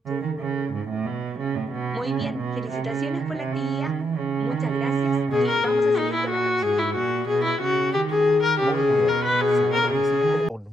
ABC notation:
X:1
M:4/4
L:1/16
Q:1/4=92
K:C#m
V:1 name="Viola"
z16 | z16 | G ^A G2 D E F2 G E F2 G E F2 | =G ^G2 ^A =G ^G2 A B G2 A G4 |]
V:2 name="Cello" clef=bass
C, D, C,2 G,, A,, B,,2 C, A,, B,,2 C, A,, B,,2 | =C, ^C,2 _E, =C, ^C,2 E, =E, C,2 D, C,4 | B,,2 ^A,,6 G,,2 A,,2 B,,2 C,2 | D,4 C,2 B,,6 C,2 D, E, |]